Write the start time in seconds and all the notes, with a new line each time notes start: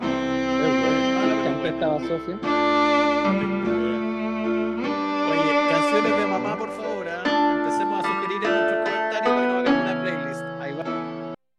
0.02 C2 C3 E3 G3 C4 E4 A4
0.82 G3 C4 E4 A4
1.22 C2 C3 E3 G3 C4 E4 A4
2.02 G3 C4 E4 A4
2.42 D2 D3 A3 D4 F4 A4
3.24 G3 A3 D4 F4 A4
3.62 D2 D3 A3 D4 F4 A4
4.44 D4 F4 A4
4.83 G1 G3 D4 G4 B4
5.63 G3 D4 G4 B4
6.04 G1 G3 D4 G4 B4
6.83 D4 G4 B4
7.25 D3 A3 D4 F4 A4
8.04 G3
8.44 D3 A3 D4 F4 A4
8.86 A3
9.25 B3
9.65 C#3 E3 B3 C#4 E4 A4
10.85 C#3 E3 B3 C#4 E4 A4